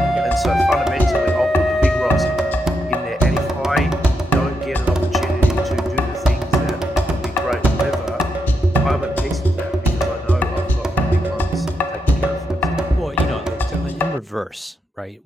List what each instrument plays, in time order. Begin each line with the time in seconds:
Already playing: bansuri F5
0.05 djembe tone
0.17 cowbell, djembe slap
0.31 bombo rim, bombo low, djembe slap, shekere
0.45 bansuri G5, djembe slap, high conga, djembe bass
0.60 djembe tone, shekere
0.72 bansuri F5, bombo rim, cowbell, djembe slap
0.87 djembe slap
1.00 bansuri D#5, bombo rim, bombo low, djembe tone, high conga, low conga, djembe bass, shekere
1.15 bombo rim, cowbell, djembe slap, high conga, djembe tone
1.28 djembe tone, high conga, shekere
1.43 bombo rim
1.55 bombo rim, djembe slap, djembe tone, high conga, djembe bass
1.70 djembe tone
1.82 bombo low, djembe tone, shekere
1.97 bombo rim, djembe slap
2.10 bombo rim, cowbell, djembe slap, high conga, djembe tone, low conga, djembe bass
2.25 djembe tone, shekere
2.38 bombo rim, cowbell, djembe slap, shekere
2.52 bombo rim, bombo low, djembe slap, shekere
2.66 djembe slap, high conga, djembe bass
2.81 bombo rim, djembe slap, djembe tone
2.93 bombo rim, cowbell, djembe slap, high conga
3.09 bombo rim, djembe slap
3.21 bombo low, djembe slap, high conga, low conga, djembe bass, shekere
3.37 bombo rim, cowbell, djembe slap, djembe tone
3.50 djembe slap
3.65 djembe slap
3.77 bombo rim, djembe slap, high conga, djembe bass
3.92 cowbell, djembe slap, high conga, djembe tone
4.04 bombo low, djembe slap, shekere
4.20 djembe slap
4.32 bombo rim, cowbell, djembe slap, high conga, low conga, djembe bass, shekere
4.47 djembe tone
4.61 cowbell, djembe slap
4.75 bombo rim, bombo low, djembe slap, shekere
4.87 djembe slap, high conga, djembe tone, djembe bass
4.96 djembe slap
5.02 djembe tone, shekere
5.15 bombo rim, cowbell, djembe slap, djembe tone
5.23 djembe slap
5.30 djembe tone
5.42 bombo rim, bombo low, djembe slap, djembe tone, high conga, djembe bass, low conga, shekere
5.50 djembe slap
5.57 bombo rim, cowbell, djembe slap, djembe tone
5.70 djembe slap, djembe tone
5.78 djembe slap
5.86 djembe tone
5.98 bombo rim, djembe slap, high conga, djembe bass
6.13 cowbell, high conga, djembe tone
6.25 bombo low, djembe slap, shekere
6.42 djembe slap
6.53 bombo rim, cowbell, djembe slap, high conga, low conga, djembe bass, shekere
6.69 djembe slap, djembe tone
6.82 cowbell, djembe slap
6.96 bombo rim, bombo low, djembe slap, shekere
7.09 djembe slap, high conga, djembe bass
7.24 djembe slap, djembe tone, shekere
7.37 bombo rim, cowbell, djembe slap
7.53 djembe slap
7.64 bombo low, djembe slap, high conga, djembe bass, low conga, shekere
7.79 bombo rim, cowbell, djembe slap, djembe tone
7.92 djembe slap
8.08 djembe slap
8.20 bombo rim, djembe slap, high conga, djembe bass
8.35 cowbell, djembe tone, high conga
8.47 bombo low, djembe slap, shekere
8.63 djembe bass
8.75 bombo rim, cowbell, djembe slap, high conga, low conga, djembe bass, shekere
8.90 djembe tone
9.03 cowbell, djembe slap
9.17 bombo low, djembe slap, shekere
9.31 djembe slap, high conga, djembe bass
9.45 djembe tone, djembe bass, shekere
9.58 cowbell, djembe slap
9.74 djembe tone
9.86 bombo rim, bombo low, djembe slap, high conga, low conga, djembe bass, shekere
10.01 bombo rim, cowbell, djembe slap, high conga, djembe tone
10.14 djembe slap
10.29 djembe bass, shekere
10.42 bombo rim, djembe slap, high conga, djembe bass
10.56 cowbell, djembe slap, djembe tone, shekere
10.69 bombo low, high conga, shekere
10.85 djembe slap
10.97 bombo rim, cowbell, djembe slap, high conga, djembe bass, low conga
11.12 djembe tone, djembe bass, shekere
11.25 bombo rim, cowbell, djembe slap, shekere
11.39 bombo rim, bombo low, djembe slap, djembe tone, shekere
11.53 high conga, djembe bass
11.68 djembe slap, high conga, djembe bass, shekere
11.80 bombo rim, cowbell, djembe slap, high conga
11.94 djembe slap
12.07 bombo rim, bombo low, djembe slap, high conga, djembe bass, low conga, shekere
12.23 bombo rim, cowbell, djembe slap, djembe tone
12.35 djembe slap
12.50 djembe tone
12.63 bombo rim, djembe slap, high conga, djembe bass
12.78 cowbell, djembe slap, djembe tone, high conga
12.90 bombo low, djembe slap
13.18 bombo rim, cowbell, djembe slap, djembe tone, high conga, djembe bass, low conga, shekere
13.33 djembe tone
13.46 cowbell, djembe slap
13.60 bombo rim, bombo low, djembe slap, shekere
13.73 djembe slap, high conga, djembe bass
13.87 djembe tone, shekere
14.01 bombo rim, cowbell, djembe slap